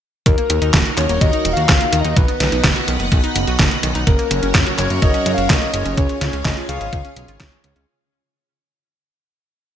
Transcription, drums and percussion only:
0.26 kick loud
0.26 closed hi-hat medium
0.38 closed hi-hat soft
0.50 closed hi-hat loud
0.62 closed hi-hat soft
0.74 kick loud
0.74 snare loud
0.74 clap loud
0.74 closed hi-hat medium
0.86 closed hi-hat soft
0.97 clap medium
0.97 closed hi-hat medium
1.09 closed hi-hat soft
1.21 kick loud
1.21 closed hi-hat medium
1.33 closed hi-hat soft
1.45 closed hi-hat loud
1.57 closed hi-hat soft
1.69 kick loud
1.69 snare loud
1.69 clap medium
1.69 closed hi-hat medium
1.81 closed hi-hat soft
1.93 closed hi-hat loud
2.05 closed hi-hat soft
2.16 kick loud
2.16 closed hi-hat medium
2.28 closed hi-hat soft
2.40 snare medium
2.40 closed hi-hat loud
2.52 closed hi-hat soft
2.64 kick loud
2.64 snare loud
2.64 clap loud
2.64 closed hi-hat medium
2.76 closed hi-hat soft
2.88 closed hi-hat medium
3.00 closed hi-hat soft
3.12 kick loud
3.12 closed hi-hat medium
3.24 closed hi-hat soft
3.36 closed hi-hat loud
3.47 closed hi-hat soft
3.59 kick loud
3.59 snare loud
3.59 clap medium
3.59 closed hi-hat medium
3.71 closed hi-hat soft
3.83 closed hi-hat loud
3.95 closed hi-hat soft
4.07 kick loud
4.07 closed hi-hat medium
4.19 closed hi-hat soft
4.31 closed hi-hat loud
4.43 closed hi-hat soft
4.55 kick loud
4.55 snare loud
4.55 clap medium
4.55 closed hi-hat medium
4.67 closed hi-hat soft
4.78 clap medium
4.78 closed hi-hat medium
4.90 closed hi-hat soft
5.02 kick loud
5.02 closed hi-hat medium
5.14 closed hi-hat soft
5.26 closed hi-hat medium
5.38 closed hi-hat soft
5.50 kick loud
5.50 snare loud
5.50 clap medium
5.50 closed hi-hat medium
5.62 closed hi-hat soft
5.74 closed hi-hat medium
5.86 closed hi-hat soft
5.97 kick loud
5.97 closed hi-hat medium
6.09 closed hi-hat soft
6.21 snare medium
6.21 closed hi-hat medium
6.33 closed hi-hat soft
6.45 kick loud
6.45 snare loud
6.45 clap medium
6.45 closed hi-hat medium
6.57 closed hi-hat soft
6.69 closed hi-hat medium
6.81 closed hi-hat soft
6.93 kick loud
6.93 closed hi-hat medium
7.05 closed hi-hat soft
7.16 closed hi-hat medium
7.28 closed hi-hat soft
7.40 kick loud
7.40 snare loud
7.40 clap medium
7.40 closed hi-hat medium
7.52 closed hi-hat soft
7.64 closed hi-hat medium
7.76 closed hi-hat soft

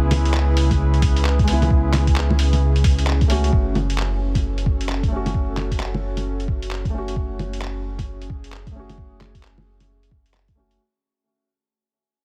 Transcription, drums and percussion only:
0.11 open hi-hat medium
0.11 low bongo medium
0.25 closed hi-hat medium
0.34 clap loud
0.57 open hi-hat medium
0.71 kick medium
0.71 closed hi-hat medium
0.71 low bongo soft
0.94 closed hi-hat soft
1.02 kick loud
1.02 open hi-hat medium
1.16 closed hi-hat medium
1.25 clap loud
1.39 kick loud
1.39 closed hi-hat soft
1.48 open hi-hat medium
1.62 closed hi-hat medium
1.62 low bongo medium
1.70 kick loud
1.93 clap medium
1.93 open hi-hat medium
1.93 low bongo medium
2.07 kick medium
2.07 closed hi-hat medium
2.16 clap loud
2.31 low bongo medium
2.39 open hi-hat medium
2.53 closed hi-hat medium
2.53 low bongo soft
2.76 closed hi-hat soft
2.84 kick loud
2.84 open hi-hat medium
2.98 closed hi-hat medium
3.07 clap loud
3.21 kick loud
3.21 closed hi-hat soft
3.30 open hi-hat medium
3.44 closed hi-hat medium
3.53 kick loud
3.75 closed hi-hat soft
3.75 low bongo medium
3.90 closed hi-hat medium
3.98 clap loud
4.35 kick medium
4.35 closed hi-hat medium
4.35 low bongo soft
4.58 closed hi-hat soft
4.66 kick loud
4.81 closed hi-hat medium
4.89 clap loud
5.03 kick loud
5.03 closed hi-hat soft
5.26 closed hi-hat medium
5.26 low bongo medium
5.34 kick loud
5.57 clap medium
5.57 closed hi-hat soft
5.57 low bongo medium
5.71 kick medium
5.71 closed hi-hat medium
5.80 clap loud
5.94 low bongo medium
6.17 closed hi-hat medium
6.17 low bongo soft
6.40 closed hi-hat soft
6.48 kick loud
6.62 closed hi-hat medium
6.71 clap loud
6.85 kick loud
6.85 closed hi-hat soft
7.08 closed hi-hat medium
7.16 kick loud
7.39 closed hi-hat soft
7.39 low bongo medium
7.53 closed hi-hat medium
7.62 clap loud
7.99 kick medium
7.99 closed hi-hat medium
7.99 low bongo soft
8.22 closed hi-hat soft
8.30 kick loud
8.44 closed hi-hat medium
8.52 clap loud
8.67 kick loud
8.67 closed hi-hat soft
8.89 closed hi-hat medium
8.89 low bongo medium
8.98 kick loud
9.21 clap medium
9.21 closed hi-hat soft
9.21 low bongo medium
9.35 kick medium
9.35 closed hi-hat soft
9.43 clap loud
9.58 low bongo medium
9.80 closed hi-hat medium
9.80 low bongo soft
10.03 closed hi-hat soft
10.11 kick loud
10.26 closed hi-hat soft
10.34 clap loud
10.48 kick medium
10.48 closed hi-hat soft
10.71 closed hi-hat medium

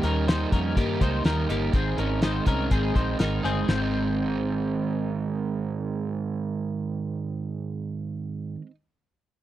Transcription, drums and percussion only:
0.03 closed hi-hat medium
0.28 snare loud
0.28 closed hi-hat medium
0.52 kick medium
0.52 closed hi-hat medium
0.77 kick medium
0.77 closed hi-hat medium
1.01 kick medium
1.01 closed hi-hat medium
1.25 snare medium
1.25 closed hi-hat medium
1.50 closed hi-hat medium
1.73 kick loud
1.73 closed hi-hat medium
1.98 closed hi-hat medium
2.22 snare medium
2.22 closed hi-hat medium
2.46 kick medium
2.46 closed hi-hat medium
2.71 kick medium
2.71 closed hi-hat medium
2.96 kick medium
2.96 closed hi-hat medium
3.19 snare medium
3.19 closed hi-hat medium
3.45 closed hi-hat medium
3.68 snare medium
3.68 china medium

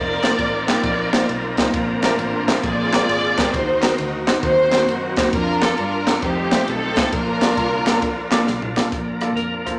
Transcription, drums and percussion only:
0.23 snare loud
0.23 clap medium
0.23 ride medium
0.39 kick medium
0.39 ride medium
0.68 snare medium
0.68 clap loud
0.68 ride medium
0.84 kick loud
0.84 ride medium
1.13 snare loud
1.13 clap medium
1.13 ride medium
1.29 ride medium
1.57 kick medium
1.57 snare loud
1.57 clap medium
1.57 ride medium
1.74 kick loud
1.74 ride medium
2.02 snare loud
2.02 clap loud
2.02 ride medium
2.19 ride medium
2.48 snare loud
2.48 clap loud
2.48 ride medium
2.63 kick loud
2.63 ride medium
2.93 snare loud
2.93 clap loud
2.93 ride medium
3.09 ride medium
3.37 kick loud
3.37 snare loud
3.37 clap loud
3.37 ride medium
3.54 kick loud
3.54 ride medium
3.82 snare loud
3.82 clap medium
3.82 ride medium
3.98 ride medium
4.28 snare loud
4.28 clap medium
4.28 ride medium
4.43 kick loud
4.43 ride medium
4.72 snare loud
4.72 clap medium
4.72 ride medium
4.88 ride medium
5.16 kick loud
5.16 snare loud
5.16 clap loud
5.16 ride medium
5.33 kick loud
5.33 ride medium
5.61 snare loud
5.61 clap medium
5.61 ride medium
5.77 ride medium
6.07 snare loud
6.07 clap loud
6.07 ride medium
6.22 kick medium
6.22 ride medium
6.52 snare loud
6.52 clap medium
6.52 ride medium
6.68 ride medium
6.96 kick loud
6.96 snare loud
6.96 clap medium
6.96 ride medium
7.13 kick loud
7.13 ride medium
7.41 snare loud
7.41 clap medium
7.41 ride medium
7.57 kick medium
7.57 ride medium
7.87 snare loud
7.87 clap loud
7.87 ride medium
8.02 kick loud
8.02 ride medium
8.31 snare loud
8.31 clap medium
8.31 ride medium
8.47 snare medium
8.62 mid tom medium
8.77 snare loud
8.77 clap medium
8.92 kick loud
8.92 closed hi-hat medium
9.21 cross-stick loud
9.21 closed hi-hat medium
9.37 closed hi-hat medium
9.66 kick medium
9.66 cross-stick medium
9.66 closed hi-hat medium

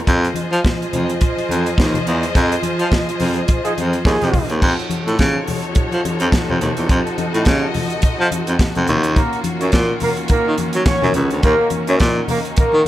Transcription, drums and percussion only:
0.07 kick loud
0.07 closed hi-hat medium
0.07 muted conga soft
0.24 closed hi-hat soft
0.34 closed hi-hat medium
0.34 high conga medium
0.53 closed hi-hat soft
0.65 kick loud
0.65 snare loud
0.65 muted conga soft
0.65 high conga medium
0.80 closed hi-hat soft
0.80 muted conga soft
0.93 closed hi-hat medium
0.93 high conga medium
0.93 low conga medium
1.09 closed hi-hat soft
1.21 kick loud
1.21 closed hi-hat medium
1.21 muted conga soft
1.37 closed hi-hat soft
1.37 muted conga soft
1.49 closed hi-hat medium
1.49 high conga medium
1.66 closed hi-hat soft
1.78 kick loud
1.78 snare loud
1.78 high conga medium
1.94 closed hi-hat soft
1.94 muted conga soft
1.94 high conga medium
1.94 low conga medium
2.07 closed hi-hat medium
2.23 closed hi-hat medium
2.35 kick loud
2.35 closed hi-hat medium
2.35 muted conga soft
2.52 closed hi-hat soft
2.63 closed hi-hat medium
2.63 high conga medium
2.79 closed hi-hat soft
2.92 kick loud
2.92 snare loud
2.92 high conga medium
3.09 closed hi-hat soft
3.09 muted conga soft
3.20 open hi-hat medium
3.20 high conga medium
3.20 low conga medium
3.36 closed hi-hat soft
3.48 kick loud
3.48 closed hi-hat medium
3.48 muted conga soft
3.65 closed hi-hat soft
3.78 closed hi-hat medium
3.78 high conga medium
3.93 closed hi-hat soft
4.05 kick loud
4.05 snare loud
4.05 muted conga soft
4.05 high conga medium
4.21 snare soft
4.21 closed hi-hat soft
4.21 high conga medium
4.21 low conga medium
4.34 kick medium
4.34 open hi-hat medium
4.34 low conga medium
4.50 closed hi-hat medium
4.62 kick loud
4.62 crash medium
4.62 muted conga soft
4.79 closed hi-hat soft
4.90 closed hi-hat medium
4.90 high conga medium
5.08 closed hi-hat soft
5.19 kick loud
5.19 snare loud
5.19 closed hi-hat medium
5.19 high conga medium
5.35 muted conga soft
5.47 open hi-hat medium
5.47 high conga medium
5.47 low conga medium
5.63 closed hi-hat soft
5.75 kick loud
5.75 closed hi-hat medium
5.91 closed hi-hat soft
5.91 muted conga soft
6.05 closed hi-hat medium
6.05 high conga medium
6.20 closed hi-hat medium
6.32 kick loud
6.32 snare loud
6.32 closed hi-hat medium
6.32 muted conga soft
6.32 high conga medium
6.50 high conga medium
6.50 low conga medium
6.61 closed hi-hat medium
6.61 low conga medium
6.77 closed hi-hat medium
6.89 kick loud
6.89 closed hi-hat medium
7.07 closed hi-hat soft
7.18 closed hi-hat medium
7.18 high conga medium
7.34 closed hi-hat soft
7.45 kick loud
7.45 snare loud
7.45 closed hi-hat medium
7.45 high conga medium
7.63 muted conga soft
7.74 open hi-hat medium
7.74 high conga medium
7.74 low conga medium
7.90 closed hi-hat soft
8.02 kick loud
8.02 closed hi-hat medium
8.31 closed hi-hat medium
8.31 high conga medium
8.47 closed hi-hat medium
8.59 kick loud
8.59 snare loud
8.59 closed hi-hat medium
8.59 high conga medium
8.75 closed hi-hat soft
8.75 high conga medium
8.75 low conga medium
8.87 closed hi-hat medium
8.87 low conga medium
9.03 closed hi-hat soft
9.16 kick loud
9.16 closed hi-hat medium
9.16 muted conga soft
9.33 closed hi-hat soft
9.44 closed hi-hat medium
9.44 high conga medium
9.61 closed hi-hat soft
9.72 kick loud
9.72 snare loud
9.72 closed hi-hat medium
9.72 muted conga soft
9.72 high conga medium
9.89 muted conga soft
10.00 open hi-hat medium
10.00 high conga medium
10.00 low conga medium
10.17 closed hi-hat soft
10.28 kick loud
10.28 closed hi-hat medium
10.58 closed hi-hat medium
10.58 high conga medium
10.73 closed hi-hat medium
10.86 kick loud
10.86 snare loud
10.86 closed hi-hat medium
10.86 high conga medium
11.02 snare soft
11.02 muted conga soft
11.02 high conga medium
11.02 low conga medium
11.14 closed hi-hat medium
11.14 low conga medium
11.31 closed hi-hat medium
11.43 kick loud
11.43 closed hi-hat medium
11.43 muted conga soft
11.70 closed hi-hat medium
11.70 high conga medium
11.87 closed hi-hat soft
12.00 kick loud
12.00 snare loud
12.00 closed hi-hat medium
12.00 muted conga soft
12.00 high conga medium
12.16 muted conga soft
12.28 open hi-hat medium
12.28 high conga medium
12.28 low conga medium
12.45 closed hi-hat soft
12.57 kick loud
12.57 closed hi-hat medium
12.57 muted conga soft
12.72 muted conga soft

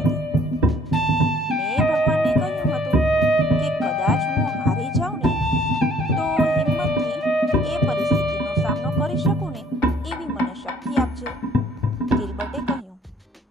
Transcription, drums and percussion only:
0.05 taiko low-mid medium
0.05 taiko mid medium
0.05 taiko high medium
0.05 high woodblock soft
0.34 taiko low-mid medium
0.34 taiko mid medium
0.34 taiko high soft
0.51 taiko high soft
0.62 taiko medium
0.62 taiko low-mid medium
0.62 taiko mid medium
0.62 taiko high medium
0.62 high woodblock medium
0.91 taiko low-mid medium
0.91 taiko mid medium
0.91 taiko high medium
1.09 taiko low-mid medium
1.09 taiko mid medium
1.09 taiko high medium
1.20 taiko low-mid medium
1.20 taiko mid medium
1.20 taiko high medium
1.20 high woodblock soft
1.50 taiko high medium
1.78 taiko low-mid medium
1.78 taiko mid medium
1.78 taiko high medium
1.78 high woodblock soft
2.06 taiko low-mid medium
2.06 taiko mid medium
2.06 taiko high medium
2.25 taiko high medium
2.36 taiko low-mid medium
2.36 taiko mid medium
2.36 taiko high medium
2.36 high woodblock soft
2.64 taiko low-mid medium
2.64 taiko mid medium
2.64 taiko high medium
2.93 taiko medium
2.93 taiko low-mid medium
2.93 taiko mid medium
2.93 taiko high medium
2.93 high woodblock medium
3.22 taiko low-mid medium
3.22 taiko mid medium
3.22 taiko high soft
3.39 taiko low-mid medium
3.39 taiko mid medium
3.39 taiko high medium
3.51 taiko low-mid medium
3.51 taiko mid medium
3.51 taiko high medium
3.51 high woodblock soft
3.80 taiko high soft
4.08 taiko low-mid medium
4.08 taiko mid medium
4.08 taiko high medium
4.08 high woodblock soft
4.37 taiko low-mid loud
4.37 taiko mid medium
4.37 taiko high medium
4.55 taiko high soft
4.66 taiko low-mid medium
4.66 taiko mid medium
4.66 taiko high medium
4.66 high woodblock soft
4.95 taiko low-mid medium
4.95 taiko mid medium
4.95 taiko high medium
5.13 taiko high soft
5.24 taiko medium
5.24 taiko low-mid medium
5.24 taiko mid medium
5.24 taiko high medium
5.24 high woodblock medium
5.41 taiko low-mid medium
5.41 taiko mid medium
5.52 taiko low-mid medium
5.52 taiko mid medium
5.52 taiko high soft
5.69 taiko low-mid medium
5.69 taiko mid medium
5.69 taiko high soft
5.81 taiko low-mid medium
5.81 taiko mid medium
5.81 taiko high medium
5.81 high woodblock soft
5.98 taiko low-mid medium
5.98 taiko mid medium
6.09 taiko low-mid medium
6.09 taiko mid medium
6.09 taiko high soft
6.39 taiko low-mid medium
6.39 taiko mid medium
6.39 taiko high medium
6.39 high woodblock soft
6.56 taiko low-mid medium
6.56 taiko mid medium
6.67 taiko low-mid medium
6.67 taiko mid medium
6.67 taiko high soft
6.84 taiko low-mid medium
6.84 taiko mid medium
6.84 taiko high soft
6.96 taiko high medium
6.96 high woodblock soft
7.25 taiko high soft
7.42 taiko high soft
7.53 taiko loud
7.53 taiko low-mid medium
7.53 taiko mid medium
7.53 taiko high medium
7.53 high woodblock medium
7.82 taiko low-mid medium
7.82 taiko mid medium
7.82 taiko high soft
8.00 taiko high soft
8.11 taiko medium
8.11 taiko low-mid medium
8.11 taiko mid medium
8.11 taiko high medium
8.11 high woodblock soft
8.40 taiko high soft
8.40 high woodblock soft
8.57 taiko low-mid medium
8.57 taiko mid medium
8.68 taiko low-mid medium
8.68 taiko mid medium
8.68 taiko high medium
8.68 high woodblock medium
8.85 taiko low-mid medium
8.85 taiko mid medium
8.96 taiko low-mid medium
8.96 taiko mid medium
8.96 taiko high soft
9.14 taiko low-mid medium
9.14 taiko mid medium
9.14 taiko high soft
9.25 taiko low-mid medium
9.25 taiko mid medium
9.25 taiko high medium
9.25 high woodblock soft
9.72 taiko high soft
9.83 taiko rim medium
9.83 taiko medium
9.83 taiko high medium
9.83 high woodblock medium
10.11 taiko rim medium
10.11 high woodblock soft
10.29 taiko high medium
10.29 high woodblock soft
10.40 taiko rim medium
10.40 taiko high medium
10.40 high woodblock soft
10.69 taiko rim medium
10.69 high woodblock soft
10.86 taiko high medium
10.86 high woodblock soft
10.97 taiko rim medium
10.97 taiko medium
10.97 taiko high medium
10.97 high woodblock soft
11.26 taiko rim medium
11.26 high woodblock soft
11.43 taiko high medium
11.43 high woodblock soft
11.55 taiko low-mid loud
11.55 taiko high medium
11.55 high woodblock soft
11.83 taiko low-mid medium
11.83 high woodblock soft
12.00 taiko high medium
12.00 high woodblock soft
12.11 taiko rim medium
12.11 taiko medium
12.11 taiko high medium
12.11 high woodblock medium
12.40 taiko rim medium
12.40 high woodblock soft
12.57 taiko high soft
12.57 high woodblock soft
12.68 taiko rim medium
12.68 taiko high medium
12.68 high woodblock medium

